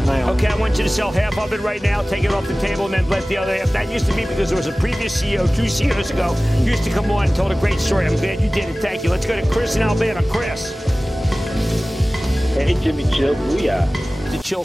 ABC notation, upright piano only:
X:1
M:4/4
L:1/16
Q:"Swing 16ths" 1/4=133
K:Ador
V:1 name="Upright piano"
[B,DFA]3 [B,DFA]3 [B,DFA]8- [B,DFA]2 | [B,EGB]3 [B,EGe] z2 [B,EGB]8- [B,EGB]2 | [B,EGB]3 [B,EGB]3 [B,EGB]8- [B,EGB]2 | [CEGB]3 [CEGd] z2 [CEGB]8- [CEGB]2 |
[CEGB]3 [CEGB]3 [CEGB]8- [CEGB]2 | [CEGB]3 [CEGd] z2 [CEGB]8- [CEGB]2 | [CEGB]3 [CEGB]3 [CEGB]8- [CEGB]2 | [B,DFA]3 [B,DFd] z2 [B,DFA]8- [B,DFA]2 |]